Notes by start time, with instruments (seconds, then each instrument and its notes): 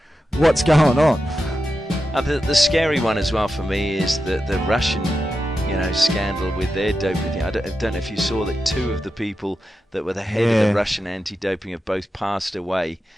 0.33 fingered electric bass D2, twelve-string acoustic guitar D3 F#3 A3 B3 F#4, kick, closed hi-hat
0.59 fingered electric bass D2, kick, closed hi-hat
0.72 twelve-string acoustic guitar A3 B3 F#4
0.84 fingered electric bass D2, twelve-string acoustic guitar D3 F#3 A3 B3 F#4, snare, closed hi-hat
1.10 fingered electric bass D2, twelve-string acoustic guitar F#3 A3 B3 F#4, closed hi-hat
1.38 fingered electric bass C2, twelve-string acoustic guitar C3 E3 G3 E4 G4, kick, closed hi-hat
1.49 twelve-string acoustic guitar G3 E4 G4
1.63 twelve-string acoustic guitar E3 G3 E4 G4, closed hi-hat
1.90 fingered electric bass C2, twelve-string acoustic guitar C3 E3 G3 E4 G4, snare, closed hi-hat
2.03 twelve-string acoustic guitar G3 E4 G4
2.17 fingered electric bass C2, twelve-string acoustic guitar E3 G3 E4 G4, closed hi-hat
2.43 fingered electric bass G1, twelve-string acoustic guitar G2 D3 G3 B3 D4 G4, kick, closed hi-hat
2.69 fingered electric bass G1, kick, closed hi-hat
2.83 twelve-string acoustic guitar G3 B3 D4 G4
2.96 fingered electric bass G1, twelve-string acoustic guitar G2 D3 G3 B3 D4 G4, snare, closed hi-hat
3.21 fingered electric bass C2, twelve-string acoustic guitar E3 G3 E4 G4, kick, closed hi-hat
3.48 fingered electric bass C2, closed hi-hat
3.61 twelve-string acoustic guitar G3 E4 G4
3.74 twelve-string acoustic guitar E3 G3 E4 G4, closed hi-hat
3.99 fingered electric bass C2, twelve-string acoustic guitar C3 E3 G3 E4 G4, snare, closed hi-hat
4.12 twelve-string acoustic guitar G3 E4 G4
4.25 fingered electric bass C#2, twelve-string acoustic guitar E3 G3 E4 G4, closed hi-hat
4.52 fingered electric bass D2, twelve-string acoustic guitar D3 F#3 A3 B3 F#4, pedal steel guitar C4 A4, kick, closed hi-hat
4.78 fingered electric bass D2, pedal steel guitar C4 A4, kick, closed hi-hat
4.91 twelve-string acoustic guitar A3 B3 F#4
5.04 fingered electric bass D2, twelve-string acoustic guitar D3 F#3 A3 B3 F#4, pedal steel guitar C4 A4, snare, closed hi-hat
5.30 fingered electric bass B1, twelve-string acoustic guitar F#3 A3 B3 F#4, pedal steel guitar D4 B4, closed hi-hat
5.56 fingered electric bass C2, twelve-string acoustic guitar C3 E3 G3 E4 G4, pedal steel guitar D4 B4, kick, closed hi-hat
5.70 twelve-string acoustic guitar G3 E4 G4
5.81 twelve-string acoustic guitar E3 G3 E4 G4, pedal steel guitar D4 B4, closed hi-hat
6.09 fingered electric bass C2, twelve-string acoustic guitar C3 E3 G3 E4 G4, pedal steel guitar C5, snare, closed hi-hat
6.22 twelve-string acoustic guitar G3 E4 G4
6.35 fingered electric bass C2, twelve-string acoustic guitar E3 G3 E4 G4, closed hi-hat
6.61 fingered electric bass G1, twelve-string acoustic guitar G2 D3 G3 B3 D4 G4, kick, closed hi-hat
6.88 fingered electric bass G1, kick, closed hi-hat
7.01 twelve-string acoustic guitar G3 B3 D4 G4
7.14 fingered electric bass D2, twelve-string acoustic guitar G2 D3 G3 B3 D4 G4, snare, closed hi-hat
7.40 fingered electric bass C2, twelve-string acoustic guitar G3 C4 E4 G4, kick, closed hi-hat
7.66 fingered electric bass C2, closed hi-hat
7.80 twelve-string acoustic guitar C4 E4 G4
7.92 twelve-string acoustic guitar G3 C4 E4 G4, closed hi-hat
8.05 twelve-string acoustic guitar C4 E4 G4
8.18 fingered electric bass C2, twelve-string acoustic guitar C3 G3 C4 E4 G4, snare, closed hi-hat
8.30 twelve-string acoustic guitar C4 E4 G4
8.45 fingered electric bass C2, twelve-string acoustic guitar G3 C4 E4 G4, closed hi-hat
8.69 fingered electric bass D2, twelve-string acoustic guitar D3 F#3 A3 B3 A4, pedal steel guitar D5, kick, crash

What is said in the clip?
What's going on? Uh, the the scary one as well for me is the the Russian, you know, scandal with their doping thing. I don't, I don't know if you saw that two of the people that were the head of the Russian anti-doping have both passed away